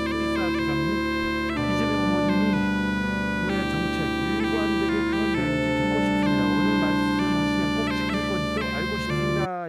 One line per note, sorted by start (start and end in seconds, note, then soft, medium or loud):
0.00 9.46 D2 medium
0.00 1.51 A2 medium
0.00 1.61 E3 soft
0.00 1.63 C4 soft
0.00 1.55 E4 medium
0.00 1.72 E4 soft
0.07 0.12 C5 medium
0.12 0.36 D5 medium
0.36 0.55 C5 medium
0.55 0.59 D5 medium
0.59 1.50 C5 medium
1.50 1.57 E5 medium
1.55 5.41 B2 medium
1.55 3.19 D4 medium
1.55 2.29 D5 medium
2.06 5.41 G3 medium
2.29 2.53 C5 medium
2.53 5.42 B3 medium
2.53 3.50 B4 medium
3.02 5.82 D4 medium
3.49 5.39 E4 medium
3.49 4.40 G4 medium
4.40 4.44 A4 medium
4.44 4.89 G4 medium
4.89 5.13 F4 medium
5.13 5.34 G4 medium
5.34 9.13 C3 medium
5.34 8.83 D4 loud
5.34 6.23 A4 medium
5.82 9.13 G3 medium
6.23 7.19 C5 loud
6.23 6.27 D5 loud
6.27 8.88 E4 medium
6.72 9.08 G4 medium
7.19 7.87 D5 loud
7.87 8.09 C5 loud
7.87 7.90 E5 loud
8.09 8.14 E5 loud
8.14 8.57 D5 loud
8.57 9.10 C5 medium
8.57 8.61 E5 medium
9.08 9.46 D3 medium
9.08 9.46 F4 loud
9.08 9.46 D5 medium